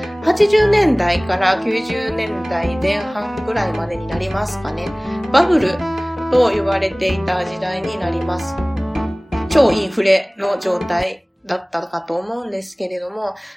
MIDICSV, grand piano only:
0, 0, Header, 1, 2, 480
1, 0, Start_track
1, 0, Tempo, 371747
1, 43, Time_signature, 4, 2, 24, 8
1, 14247, End_track
2, 0, Start_track
2, 0, Title_t, "Grand piano"
2, 0, Program_c, 0, 0
2, 0, Note_on_c, 0, 64, 70
2, 0, Note_on_c, 0, 76, 67
2, 200, Note_off_c, 0, 64, 0
2, 202, Note_off_c, 0, 76, 0
2, 283, Note_on_c, 0, 59, 66
2, 286, Note_on_c, 0, 71, 65
2, 676, Note_off_c, 0, 59, 0
2, 678, Note_off_c, 0, 71, 0
2, 761, Note_on_c, 0, 64, 73
2, 765, Note_on_c, 0, 76, 71
2, 1155, Note_off_c, 0, 64, 0
2, 1158, Note_off_c, 0, 76, 0
2, 1246, Note_on_c, 0, 59, 74
2, 1249, Note_on_c, 0, 71, 73
2, 1441, Note_off_c, 0, 59, 0
2, 1443, Note_off_c, 0, 71, 0
2, 1480, Note_on_c, 0, 67, 69
2, 1485, Note_on_c, 0, 79, 72
2, 1874, Note_off_c, 0, 67, 0
2, 1877, Note_off_c, 0, 79, 0
2, 1972, Note_on_c, 0, 52, 75
2, 1973, Note_on_c, 0, 64, 76
2, 2361, Note_off_c, 0, 52, 0
2, 2362, Note_off_c, 0, 64, 0
2, 2446, Note_on_c, 0, 60, 65
2, 2454, Note_on_c, 0, 72, 69
2, 2641, Note_off_c, 0, 60, 0
2, 2645, Note_off_c, 0, 72, 0
2, 2686, Note_on_c, 0, 52, 81
2, 2688, Note_on_c, 0, 64, 85
2, 3077, Note_off_c, 0, 52, 0
2, 3078, Note_off_c, 0, 64, 0
2, 3164, Note_on_c, 0, 57, 76
2, 3167, Note_on_c, 0, 69, 74
2, 3556, Note_off_c, 0, 57, 0
2, 3558, Note_off_c, 0, 69, 0
2, 3638, Note_on_c, 0, 62, 70
2, 3643, Note_on_c, 0, 74, 73
2, 4032, Note_off_c, 0, 62, 0
2, 4035, Note_off_c, 0, 74, 0
2, 4124, Note_on_c, 0, 57, 70
2, 4127, Note_on_c, 0, 69, 71
2, 4516, Note_off_c, 0, 57, 0
2, 4518, Note_off_c, 0, 69, 0
2, 4606, Note_on_c, 0, 62, 70
2, 4610, Note_on_c, 0, 74, 68
2, 4997, Note_off_c, 0, 62, 0
2, 4999, Note_off_c, 0, 74, 0
2, 5088, Note_on_c, 0, 57, 74
2, 5091, Note_on_c, 0, 69, 75
2, 5282, Note_off_c, 0, 57, 0
2, 5283, Note_off_c, 0, 69, 0
2, 5325, Note_on_c, 0, 66, 61
2, 5333, Note_on_c, 0, 78, 65
2, 5716, Note_off_c, 0, 66, 0
2, 5721, Note_off_c, 0, 78, 0
2, 5808, Note_on_c, 0, 55, 73
2, 5810, Note_on_c, 0, 67, 76
2, 6198, Note_off_c, 0, 55, 0
2, 6199, Note_off_c, 0, 67, 0
2, 6278, Note_on_c, 0, 62, 61
2, 6280, Note_on_c, 0, 74, 64
2, 6475, Note_off_c, 0, 62, 0
2, 6477, Note_off_c, 0, 74, 0
2, 6521, Note_on_c, 0, 55, 85
2, 6522, Note_on_c, 0, 67, 76
2, 6914, Note_off_c, 0, 55, 0
2, 6914, Note_off_c, 0, 67, 0
2, 7004, Note_on_c, 0, 59, 71
2, 7006, Note_on_c, 0, 71, 74
2, 7395, Note_off_c, 0, 59, 0
2, 7397, Note_off_c, 0, 71, 0
2, 7477, Note_on_c, 0, 64, 70
2, 7479, Note_on_c, 0, 76, 73
2, 7871, Note_off_c, 0, 64, 0
2, 7873, Note_off_c, 0, 76, 0
2, 7962, Note_on_c, 0, 59, 67
2, 7965, Note_on_c, 0, 71, 72
2, 8354, Note_off_c, 0, 59, 0
2, 8356, Note_off_c, 0, 71, 0
2, 8435, Note_on_c, 0, 64, 76
2, 8439, Note_on_c, 0, 76, 70
2, 8830, Note_off_c, 0, 64, 0
2, 8833, Note_off_c, 0, 76, 0
2, 8922, Note_on_c, 0, 59, 75
2, 8924, Note_on_c, 0, 71, 75
2, 9117, Note_off_c, 0, 59, 0
2, 9119, Note_off_c, 0, 71, 0
2, 9162, Note_on_c, 0, 67, 72
2, 9164, Note_on_c, 0, 79, 68
2, 9554, Note_off_c, 0, 67, 0
2, 9556, Note_off_c, 0, 79, 0
2, 9641, Note_on_c, 0, 52, 77
2, 9641, Note_on_c, 0, 64, 74
2, 10034, Note_off_c, 0, 52, 0
2, 10034, Note_off_c, 0, 64, 0
2, 10123, Note_on_c, 0, 61, 64
2, 10126, Note_on_c, 0, 73, 65
2, 10318, Note_off_c, 0, 61, 0
2, 10320, Note_off_c, 0, 73, 0
2, 10358, Note_on_c, 0, 52, 90
2, 10364, Note_on_c, 0, 64, 88
2, 10752, Note_off_c, 0, 52, 0
2, 10756, Note_off_c, 0, 64, 0
2, 10835, Note_on_c, 0, 57, 75
2, 10841, Note_on_c, 0, 69, 77
2, 11230, Note_off_c, 0, 57, 0
2, 11234, Note_off_c, 0, 69, 0
2, 11315, Note_on_c, 0, 62, 73
2, 11320, Note_on_c, 0, 74, 69
2, 11514, Note_off_c, 0, 62, 0
2, 11516, Note_off_c, 0, 74, 0
2, 11555, Note_on_c, 0, 62, 92
2, 11555, Note_on_c, 0, 66, 87
2, 11556, Note_on_c, 0, 64, 88
2, 11710, Note_off_c, 0, 62, 0
2, 11710, Note_off_c, 0, 66, 0
2, 11711, Note_off_c, 0, 64, 0
2, 12035, Note_on_c, 0, 64, 84
2, 12035, Note_on_c, 0, 66, 91
2, 12036, Note_on_c, 0, 62, 91
2, 12190, Note_off_c, 0, 64, 0
2, 12190, Note_off_c, 0, 66, 0
2, 12191, Note_off_c, 0, 62, 0
2, 12268, Note_on_c, 0, 62, 92
2, 12269, Note_on_c, 0, 66, 89
2, 12272, Note_on_c, 0, 64, 90
2, 12426, Note_off_c, 0, 62, 0
2, 12427, Note_off_c, 0, 66, 0
2, 12429, Note_off_c, 0, 64, 0
2, 12509, Note_on_c, 0, 64, 100
2, 12509, Note_on_c, 0, 66, 98
2, 12510, Note_on_c, 0, 62, 97
2, 12666, Note_off_c, 0, 66, 0
2, 12667, Note_off_c, 0, 62, 0
2, 12667, Note_off_c, 0, 64, 0
2, 13470, Note_on_c, 0, 54, 79
2, 13473, Note_on_c, 0, 66, 73
2, 13476, Note_on_c, 0, 78, 78
2, 13867, Note_off_c, 0, 54, 0
2, 13869, Note_off_c, 0, 66, 0
2, 13871, Note_off_c, 0, 78, 0
2, 13953, Note_on_c, 0, 57, 68
2, 13958, Note_on_c, 0, 69, 67
2, 13963, Note_on_c, 0, 81, 68
2, 14152, Note_off_c, 0, 57, 0
2, 14155, Note_off_c, 0, 69, 0
2, 14158, Note_off_c, 0, 81, 0
2, 14196, Note_on_c, 0, 54, 82
2, 14204, Note_on_c, 0, 66, 85
2, 14206, Note_on_c, 0, 78, 83
2, 14247, Note_off_c, 0, 54, 0
2, 14247, Note_off_c, 0, 66, 0
2, 14247, Note_off_c, 0, 78, 0
2, 14247, End_track
0, 0, End_of_file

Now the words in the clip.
80年代から90年代前半ぐらいまでになりますかね。バブルと呼ばれていた時代になります。超インフレの状態だったかと思うんですけれども、